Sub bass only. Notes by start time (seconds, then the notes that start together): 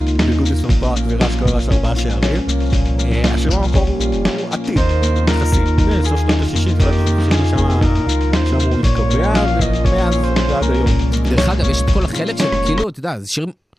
Already playing: C#2
0.18 D#2
0.69 A#1
2.47 C2
3.99 A#1
4.12 F1
4.76 D#2
6.54 F2
8.06 C#2
8.32 D#2
8.83 A#1
10.61 C2
12.51 F1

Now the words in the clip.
בגודיסון פארק וראש כבש ארבעה שערים. Uh, השיר במקור הוא עתיק, יחסית. סוף שנות ה-60, תחילת שנות ה-70, שם הוא התקבע, ומאז ועד היום. דרך אגב, יש את כל החלק שהם כאילו, אתה יודע, זה שיר...